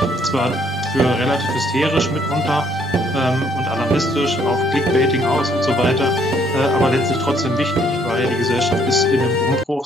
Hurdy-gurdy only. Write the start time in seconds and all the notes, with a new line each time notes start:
0.03 E5
0.37 F5
0.53 G5
0.86 A5
1.02 G5
1.34 A5
1.50 A#5
1.82 D5
1.98 E5
2.31 F5
2.46 G5
2.79 A5
2.95 G5
3.76 D5
3.93 E5
4.24 F5
4.40 G5
4.73 A5
4.90 G5
5.22 F5
5.38 D5
5.70 F5
5.85 G5
5.90 A5
5.98 G5
6.17 A5
6.32 A#5
6.64 G5
6.82 F5
7.14 E5
7.30 D5
7.37 E5
7.45 D5
7.63 E5
7.78 F5
8.09 G5
8.27 A5
8.58 F5
8.72 G5
8.79 F5
8.87 G5
9.05 A5
9.20 A#5
9.52 C5